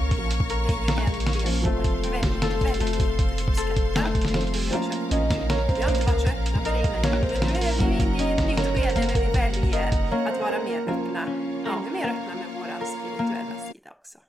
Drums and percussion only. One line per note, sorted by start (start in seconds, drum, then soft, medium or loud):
0.11 kick loud
0.11 closed hi-hat medium
0.31 closed hi-hat medium
0.40 kick loud
0.50 closed hi-hat medium
0.69 kick loud
0.69 closed hi-hat medium
0.88 snare loud
0.88 closed hi-hat medium
0.98 cross-stick loud
1.07 kick medium
1.07 closed hi-hat soft
1.14 closed hi-hat soft
1.20 closed hi-hat medium
1.27 snare loud
1.27 closed hi-hat medium
1.33 closed hi-hat medium
1.39 closed hi-hat medium
1.46 open hi-hat medium
1.65 kick loud
1.65 closed hi-hat medium
1.84 kick loud
1.84 closed hi-hat medium
2.04 closed hi-hat medium
2.23 kick loud
2.23 snare loud
2.23 closed hi-hat medium
2.42 snare loud
2.42 closed hi-hat medium
2.61 kick medium
2.61 closed hi-hat soft
2.68 closed hi-hat soft
2.74 closed hi-hat medium
2.80 closed hi-hat medium
2.87 closed hi-hat medium
2.93 closed hi-hat medium
3.00 kick loud
3.00 closed hi-hat medium
3.19 kick loud
3.19 closed hi-hat medium
3.38 closed hi-hat medium
3.48 kick loud
3.57 closed hi-hat medium
3.76 kick loud
3.76 closed hi-hat medium
3.96 snare loud
3.96 closed hi-hat medium
4.05 cross-stick loud
4.15 kick medium
4.15 closed hi-hat medium
4.21 snare medium
4.21 closed hi-hat medium
4.28 closed hi-hat medium
4.34 snare loud
4.34 closed hi-hat medium
4.41 closed hi-hat soft
4.47 closed hi-hat soft
4.54 open hi-hat medium
4.73 closed hi-hat medium
4.92 closed hi-hat medium
5.11 closed hi-hat medium
5.30 kick loud
5.30 snare loud
5.30 closed hi-hat medium
5.50 snare loud
5.50 closed hi-hat medium
5.69 kick medium
5.69 closed hi-hat soft
5.75 closed hi-hat soft
5.82 closed hi-hat medium
5.88 closed hi-hat medium
5.95 closed hi-hat medium
6.01 closed hi-hat medium
6.07 kick loud
6.07 closed hi-hat medium
6.27 kick loud
6.27 closed hi-hat medium
6.46 closed hi-hat medium
6.56 kick loud
6.65 closed hi-hat medium
6.84 kick medium
6.84 closed hi-hat medium
7.04 snare loud
7.04 closed hi-hat medium
7.13 cross-stick loud
7.23 kick medium
7.23 closed hi-hat soft
7.29 closed hi-hat soft
7.36 closed hi-hat medium
7.42 snare loud
7.42 closed hi-hat medium
7.48 closed hi-hat medium
7.55 closed hi-hat medium
7.61 open hi-hat medium
7.80 kick loud
7.80 closed hi-hat medium
8.00 kick loud
8.00 closed hi-hat medium
8.19 closed hi-hat medium
8.38 kick loud
8.38 snare loud
8.38 closed hi-hat medium
8.57 snare loud
8.57 closed hi-hat medium
8.77 kick medium
8.77 closed hi-hat soft
8.83 closed hi-hat soft
8.90 closed hi-hat medium
8.96 closed hi-hat medium
9.02 closed hi-hat medium
9.09 closed hi-hat medium
9.15 kick loud
9.15 closed hi-hat medium
9.34 kick loud
9.34 closed hi-hat medium
9.54 closed hi-hat medium
9.63 kick loud
9.73 closed hi-hat medium
9.92 kick loud
9.92 closed hi-hat medium